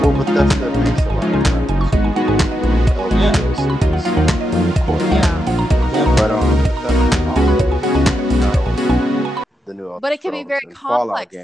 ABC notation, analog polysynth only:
X:1
M:4/4
L:1/8
Q:1/4=127
K:Dbmix
V:1 name="Analog polysynth"
[A,DEF] [A,DEF]2 z2 [A,DEF]2 z | [A,CEG] [A,CEG]2 z2 [A,CEG]2 z | [G,B,EF] [G,B,EF]2 z2 [G,B,EF]2 z | [^A,=B,^D^F] [A,B,DF]2 z2 [A,B,DF]2 [_A,C_DG]- |
[A,CDG] [A,CDG]2 z2 [A,CDG]2 z |]